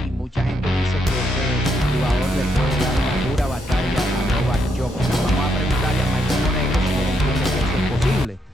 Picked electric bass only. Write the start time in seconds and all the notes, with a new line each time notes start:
Already playing: B0
0.37 B0
0.50 B0
0.66 F#1
1.07 B0
1.82 D1
2.10 F#1
2.56 D1
2.97 B0
3.14 F#1
3.26 B0
3.72 F1
3.96 G1
4.30 B0
4.41 B0
4.54 B0
4.99 B0
5.12 B0
5.29 F#1
5.71 B0
6.45 D1
6.74 F#1
7.20 D1
7.61 B0
7.78 F#1
7.90 B0
8.02 C1